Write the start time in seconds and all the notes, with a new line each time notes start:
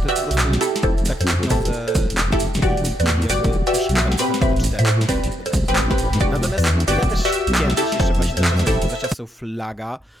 0.08 F#4 G4 B4 D5 E5, closed hi-hat, maracas
0.16 open hi-hat, maracas
0.31 B1, closed hi-hat, maracas
0.38 clap, maracas
0.53 snare, closed hi-hat, maracas
0.61 E4 G4 A4, open hi-hat, maracas
0.76 snare, closed hi-hat, maracas
0.83 F1 E4 G4 A4 C5, kick, maracas
0.98 closed hi-hat, maracas
1.05 open hi-hat, maracas
1.20 F2 A4 C5, closed hi-hat, maracas
1.27 clap, maracas
1.43 snare, closed hi-hat, maracas
1.50 A1 E4 G4 A4 C5, kick, open hi-hat, maracas
1.65 F1, closed hi-hat, maracas
1.73 maracas
1.88 A4 C5, closed hi-hat, maracas
1.95 A1, kick, open hi-hat, maracas
2.10 F1, closed hi-hat, maracas
2.17 clap, maracas
2.32 E4 G4 A4, kick, snare, closed hi-hat, maracas
2.40 open hi-hat, maracas
2.54 F1, snare, closed hi-hat, maracas
2.62 E1 F#4 G4 B4 D5, kick, maracas
2.77 closed hi-hat, maracas
2.85 open hi-hat, maracas
3.00 E2 B4 D5, closed hi-hat, maracas
3.07 clap, maracas
3.22 closed hi-hat, maracas
3.29 G1 F#4 G4 B4 D5, open hi-hat, maracas
3.44 E1, kick, closed hi-hat, maracas
3.52 D1, maracas
3.66 F#4 G4 B4 D5 E5, closed hi-hat, maracas
3.74 open hi-hat, maracas
3.89 B1, closed hi-hat, maracas
3.96 clap, maracas
4.12 snare, closed hi-hat, maracas
4.18 C4 G4 B4, open hi-hat, maracas
4.34 snare, closed hi-hat, maracas
4.41 A1 C4 G4 B4 C5 E5, kick, maracas
4.56 closed hi-hat, maracas
4.64 open hi-hat, maracas
4.79 A2 C5 E5, closed hi-hat, maracas
4.86 clap, maracas
5.01 snare, closed hi-hat, maracas
5.09 C2 C4 G4 B4 D5, kick, open hi-hat, maracas
5.24 A1, closed hi-hat, maracas
5.31 maracas
5.46 A4 C5, closed hi-hat, maracas
5.53 C2, kick, open hi-hat, maracas
5.68 A1 C4 G4 B4, closed hi-hat, maracas
5.76 clap, maracas
5.91 C4 G4 B4, kick, snare, closed hi-hat, maracas
5.98 open hi-hat, maracas
6.13 A2, snare, closed hi-hat, maracas
6.20 E1 F#4 G4 B4 D5 E5 E6, kick, maracas
6.35 closed hi-hat, maracas
6.43 open hi-hat, maracas
6.58 E2 B4 D5, closed hi-hat, maracas
6.65 clap, maracas
6.80 closed hi-hat, maracas
6.87 G1 F#4 G4 B4 D5, open hi-hat, maracas
7.03 E1, kick, closed hi-hat, maracas
7.10 D1, maracas
7.25 F#4 G4 B4 D5 E5, closed hi-hat, maracas
7.33 open hi-hat, maracas
7.47 B1, closed hi-hat, maracas
7.54 clap, maracas
7.70 snare, closed hi-hat, maracas
7.77 E4 G4 A4, open hi-hat, maracas
7.92 snare, closed hi-hat, maracas
8.00 F1 E4 G4 A4 C5, kick, maracas
8.15 closed hi-hat, maracas
8.22 open hi-hat, maracas
8.37 F2 A4 C5, closed hi-hat, maracas
8.44 clap, maracas
8.59 snare, closed hi-hat, maracas
8.67 A1 E4 G4 A4 C5, kick, open hi-hat, maracas
8.82 F1, closed hi-hat, maracas
8.89 maracas
9.04 A4 C5, closed hi-hat, maracas
9.11 A1, kick, open hi-hat, maracas